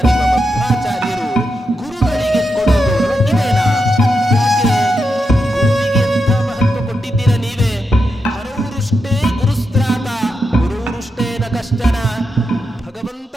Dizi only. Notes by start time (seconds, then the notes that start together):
0.04 F#5
0.38 G#5
0.71 F#5
2.02 F#5
2.07 D#5
2.68 C#5
3.34 F#5
4.00 G#5
4.05 F#5
4.33 G#5
4.65 G#5
4.69 F#5
4.97 D#5
5.02 C#5